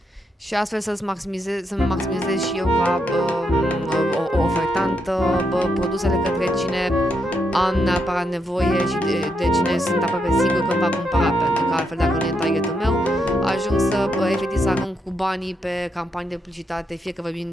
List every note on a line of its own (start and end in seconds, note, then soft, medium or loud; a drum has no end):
1.78 2.22 C2 medium
1.78 1.95 G3 soft
1.78 1.85 C4 medium
1.78 1.96 E4 medium
1.78 1.85 F4 loud
1.78 davul low loud
1.91 1.98 E4 medium
1.91 1.98 G4 medium
1.96 2.02 F4 medium
1.96 2.02 G#4 medium
1.96 davul high medium
2.01 2.15 E4 medium
2.01 2.14 G4 medium
2.12 2.25 F4 medium
2.12 2.23 G#4 medium
2.12 davul high soft
2.20 2.44 E2 medium
2.20 2.37 G3 soft
2.20 2.37 E4 medium
2.20 2.33 G4 medium
2.20 davul high medium
2.24 2.34 E4 medium
2.34 2.54 E4 medium
2.34 2.53 G4 medium
2.43 davul high medium
2.55 2.66 F4 medium
2.55 2.67 G#4 loud
2.62 3.07 F2 medium
2.62 2.80 G#3 medium
2.62 2.79 F4 medium
2.62 2.88 A#4 loud
2.62 davul low medium
2.66 2.90 F4 medium
2.86 2.99 G#4 medium
2.86 2.97 C5 medium
2.86 davul high medium
2.98 3.11 A#4 medium
2.98 3.08 C#5 medium
2.98 davul high soft
3.05 3.29 C#2 medium
3.05 3.23 G#3 soft
3.05 3.23 F4 medium
3.05 3.21 C5 medium
3.05 davul high medium
3.10 3.23 G#4 medium
3.19 3.41 G4 medium
3.19 3.40 A#4 medium
3.29 davul high medium
3.41 3.50 F4 medium
3.41 3.49 G#4 medium
3.48 3.92 C2 medium
3.48 3.65 G3 medium
3.48 3.65 E4 medium
3.48 3.61 A#4 loud
3.48 davul low medium
3.52 3.61 G4 medium
3.63 3.79 G#4 medium
3.63 3.79 C5 medium
3.71 davul high medium
3.79 3.87 G#4 soft
3.79 3.87 C5 medium
3.79 davul high soft
3.85 3.97 G4 medium
3.85 3.95 A#4 loud
3.91 4.14 G2 medium
3.91 4.08 G3 medium
3.91 4.08 E4 medium
3.91 4.13 C5 medium
3.91 davul high medium
3.97 4.15 G4 medium
4.13 4.29 C#5 medium
4.13 davul high medium
4.18 4.29 A#4 medium
4.27 4.39 G#4 medium
4.27 4.38 C5 medium
4.33 4.56 A#1 medium
4.33 4.50 F3 medium
4.33 4.51 C#4 medium
4.33 davul low medium
4.37 4.99 F4 loud
4.37 4.99 A#4 loud
4.56 davul high medium
4.68 davul high soft
4.75 4.99 A#1 medium
4.75 4.93 F3 soft
4.75 4.94 C#4 medium
4.75 davul high medium
4.89 davul high soft
4.98 davul high soft
5.18 5.62 C2 medium
5.18 5.36 G3 medium
5.18 5.35 E4 medium
5.18 5.35 F4 loud
5.18 davul low medium
5.22 5.34 C4 medium
5.32 5.55 E4 medium
5.32 5.57 G4 medium
5.40 davul high medium
5.52 5.61 F4 medium
5.52 5.63 G#4 medium
5.52 davul high soft
5.60 5.84 G2 medium
5.60 5.78 G3 soft
5.60 5.78 E4 medium
5.60 5.72 E4 medium
5.60 5.73 G4 medium
5.60 davul high medium
5.74 5.96 E4 medium
5.74 5.99 G4 medium
5.83 davul high medium
5.95 6.05 F4 medium
5.95 6.08 G#4 medium
6.03 6.48 F2 medium
6.03 6.21 G#3 medium
6.03 6.21 F4 medium
6.03 6.25 F4 medium
6.03 6.26 A#4 loud
6.03 davul low loud
6.26 6.39 G#4 medium
6.26 6.40 C5 medium
6.26 davul high medium
6.37 6.71 A#4 medium
6.37 6.70 C#5 medium
6.37 davul high soft
6.45 6.70 C2 medium
6.45 6.63 G#3 soft
6.45 6.64 F4 medium
6.45 davul high medium
6.68 6.91 G#4 medium
6.68 6.91 C5 medium
6.68 davul high medium
6.87 7.33 C2 medium
6.87 7.04 G3 medium
6.87 7.05 E4 medium
6.87 7.10 G4 medium
6.87 7.10 C#5 loud
6.87 davul low medium
7.10 7.25 G4 medium
7.10 7.25 A#4 medium
7.10 davul high medium
7.23 7.32 G#4 medium
7.23 7.32 C5 medium
7.23 davul high soft
7.31 7.55 G2 medium
7.31 7.48 G3 medium
7.31 7.48 E4 medium
7.31 7.56 G4 medium
7.31 7.55 C#5 medium
7.31 davul high medium
7.53 8.39 G4 medium
7.53 8.38 C5 medium
7.53 davul high medium
7.73 7.97 C2 medium
7.73 7.92 G3 medium
7.73 7.91 E4 medium
7.73 davul low medium
7.96 davul high medium
8.08 davul high soft
8.58 9.02 C2 medium
8.58 8.76 G3 medium
8.58 8.76 E4 medium
8.58 8.72 F4 loud
8.58 davul low medium
8.70 8.93 G4 medium
8.80 davul high medium
8.92 9.00 G#4 medium
8.92 davul high soft
9.01 9.24 G2 medium
9.01 9.19 G3 soft
9.01 9.19 E4 medium
9.01 9.12 G4 medium
9.01 davul high medium
9.13 9.33 G4 medium
9.23 davul high medium
9.34 9.45 G#4 medium
9.43 9.87 F2 medium
9.43 9.61 G#3 medium
9.43 9.61 F4 medium
9.43 9.64 A#4 loud
9.43 davul low medium
9.64 9.75 C5 medium
9.64 davul high medium
9.73 9.79 E5 medium
9.77 9.87 C#5 medium
9.77 davul high soft
9.85 10.09 G2 medium
9.85 10.03 G#3 medium
9.85 10.04 F4 medium
9.85 9.99 C5 loud
9.85 davul high medium
9.97 10.19 A#4 loud
10.08 davul high medium
10.18 10.29 G#4 medium
10.27 10.72 C2 medium
10.27 10.46 G3 medium
10.27 10.46 E4 medium
10.27 10.41 A#4 loud
10.27 davul low medium
10.40 10.61 C5 loud
10.50 davul high medium
10.60 10.72 A#4 medium
10.60 davul high soft
10.70 10.94 G2 medium
10.70 10.88 G3 medium
10.70 10.89 E4 medium
10.70 10.93 C5 loud
10.70 davul high medium
10.92 11.04 C#5 medium
10.92 davul high medium
11.05 11.09 C5 medium
11.13 11.57 A#1 medium
11.13 11.30 F3 medium
11.13 11.31 C#4 medium
11.13 11.23 F4 loud
11.13 11.22 A#4 loud
11.13 davul low loud
11.21 11.30 F4 medium
11.21 11.30 G#4 medium
11.26 11.78 F4 medium
11.26 11.77 A#4 loud
11.26 davul high soft
11.47 davul high soft
11.56 11.79 F2 medium
11.56 11.73 F3 soft
11.56 11.73 C#4 medium
11.56 davul high medium
11.68 davul high soft
11.79 davul high medium
11.98 12.43 C2 medium
11.98 12.16 G3 medium
11.98 12.14 C4 medium
11.98 12.17 E4 medium
11.98 12.12 F4 loud
11.98 davul low loud
12.10 12.35 E4 medium
12.10 12.34 G4 medium
12.21 davul high medium
12.33 12.43 F4 medium
12.33 12.42 G#4 medium
12.33 davul high soft
12.41 12.65 G2 medium
12.41 12.59 G3 medium
12.41 12.54 E4 medium
12.41 12.59 E4 medium
12.41 12.53 G4 medium
12.41 davul high medium
12.53 12.78 E4 medium
12.53 12.77 G4 medium
12.64 davul high medium
12.75 12.85 F4 medium
12.75 12.87 G#4 medium
12.84 13.28 F2 medium
12.84 13.01 G#3 medium
12.84 13.02 F4 medium
12.84 13.07 F4 medium
12.84 13.08 A#4 loud
12.84 davul low medium
13.06 13.20 G#4 medium
13.06 13.19 C5 medium
13.06 davul high medium
13.18 13.51 A#4 medium
13.18 13.50 C#5 medium
13.18 davul high soft
13.26 13.50 C2 medium
13.26 13.43 G#3 medium
13.26 13.43 F4 medium
13.26 davul high medium
13.49 13.72 G#4 medium
13.49 13.72 C5 medium
13.49 davul high medium
13.69 14.14 C2 medium
13.69 13.86 G3 medium
13.69 13.87 E4 medium
13.69 13.91 G4 loud
13.69 13.91 C#5 loud
13.69 davul low medium
13.92 14.07 G4 medium
13.92 14.08 A#4 medium
13.92 davul high medium
14.04 14.16 G#4 medium
14.04 14.15 C5 medium
14.04 davul high soft
14.12 14.36 G2 medium
14.12 14.29 G3 medium
14.12 14.30 E4 medium
14.12 14.36 G4 medium
14.12 14.38 C#5 medium
14.12 davul high medium
14.34 14.85 G4 medium
14.34 14.85 C5 medium
14.34 davul high medium
14.54 14.85 C2 medium
14.54 14.71 G3 medium
14.54 14.72 E4 medium
14.54 davul low medium
14.68 davul high soft
14.77 davul high medium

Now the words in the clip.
Și astfel să-ți maximizez, să maximizez și eu ca um, o, o ofertantă bă, produsele către cine am neapărat nevoie și de, de cine sunt aproape sigur că îmi va cumpăra, pentru că altfel dacă nu e în targetul meu, ajung să bă, efectiv să arunc cu banii pe campanii de publicitate, fie că vorbim